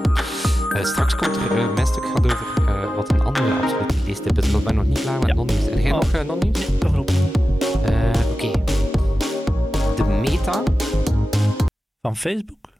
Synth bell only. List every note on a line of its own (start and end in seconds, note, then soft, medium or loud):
0.00 0.14 D#6 medium
0.45 0.69 D#6 medium
0.71 0.85 G6 loud
0.84 0.90 F6 medium
0.98 1.25 D#6 medium
1.24 1.74 C#6 medium
1.77 2.32 C6 medium
2.30 3.59 D#6 medium